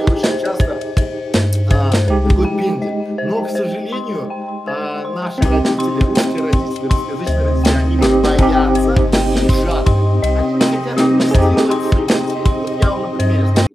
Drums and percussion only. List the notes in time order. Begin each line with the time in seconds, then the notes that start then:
0.07 kick
0.24 snare, ride
0.45 ride
0.60 kick, ride
0.81 ride
0.97 kick, ride
1.34 snare, ride
1.55 ride
1.70 kick, ride
1.92 snare, ride
2.08 ride
2.30 kick, ride
5.42 kick, ride
5.65 snare
5.80 ride
6.01 kick
6.15 snare, ride
6.38 ride
6.53 kick, ride
6.76 ride
6.91 kick, ride
7.27 ride
7.65 snare, ride
8.02 snare, ride
8.24 snare
8.38 kick, ride
8.75 ride
8.97 kick
9.12 snare, open hi-hat
9.36 snare
9.49 kick, ride
9.71 ride
9.86 kick, ride
10.24 ride
10.61 snare, ride
10.98 snare, ride
11.20 snare
11.35 kick, ride
11.57 snare
11.71 ride
11.92 kick
12.08 snare, ride
12.30 ride
12.45 kick, ride
12.67 ride
12.82 kick, ride
13.20 ride
13.56 snare, ride